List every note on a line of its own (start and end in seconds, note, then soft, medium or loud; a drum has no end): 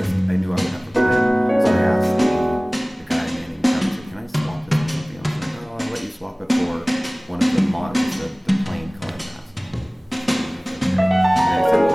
0.03 0.55 F#2 medium
0.03 brush sweep soft
0.03 kick soft
0.03 snare soft
0.57 1.09 G#2 medium
0.57 kick soft
0.57 snare medium
0.57 hi-hat pedal soft
0.94 1.45 B3 medium
0.94 1.45 D#4 medium
0.94 1.45 F#4 medium
0.94 1.45 B4 medium
0.94 snare soft
1.11 1.63 A2 medium
1.11 brush sweep soft
1.11 kick soft
1.11 snare soft
1.49 1.62 C#4 medium
1.49 1.65 C#5 medium
1.63 2.17 F#2 medium
1.63 2.18 A3 medium
1.63 2.18 C#4 medium
1.63 2.18 D#4 medium
1.63 2.17 F#4 medium
1.63 2.08 A4 medium
1.63 2.08 B4 medium
1.63 2.08 D#5 medium
1.63 kick soft
1.63 snare medium
1.63 hi-hat pedal soft
2.03 snare soft
2.17 2.54 E2 medium
2.17 2.51 G#3 medium
2.17 2.52 B3 medium
2.17 2.52 D4 medium
2.17 2.52 F#4 medium
2.17 snare loud
2.72 snare medium
2.72 hi-hat pedal medium
3.10 snare medium
3.27 snare soft
3.64 snare medium
3.81 hi-hat pedal medium
3.81 high tom medium
4.34 mid tom medium
4.71 mid tom loud
4.88 snare soft
4.88 hi-hat pedal medium
5.25 mid tom medium
5.42 snare soft
5.79 snare soft
5.95 hi-hat pedal soft
6.50 snare medium
6.87 snare medium
7.03 snare soft
7.03 hi-hat pedal soft
7.41 snare medium
7.58 high tom medium
7.95 snare medium
8.11 hi-hat pedal medium
8.11 high tom soft
8.48 high tom medium
8.66 floor tom medium
9.02 floor tom medium
9.19 snare soft
9.19 hi-hat pedal soft
9.57 floor tom medium
9.74 kick medium
10.11 snare medium
10.28 snare loud
10.28 hi-hat pedal medium
10.66 snare soft
10.81 11.34 F#2 medium
10.81 brush sweep soft
10.81 kick soft
10.81 snare soft
10.98 11.17 E5 medium
11.11 11.23 F#5 medium
11.24 11.34 A5 medium
11.35 11.88 D#2 medium
11.35 11.49 A#5 loud
11.35 kick soft
11.35 snare medium
11.35 hi-hat pedal medium
11.47 11.53 F#5 medium
11.57 11.74 C#5 medium
11.65 11.77 A#4 medium
11.72 11.88 A#3 medium
11.72 11.88 C#4 medium
11.72 11.88 E4 medium
11.72 11.78 G#4 medium
11.72 snare soft
11.80 11.88 G#4 medium
11.89 11.94 C#2 medium
11.89 brush sweep soft
11.89 kick soft
11.89 snare soft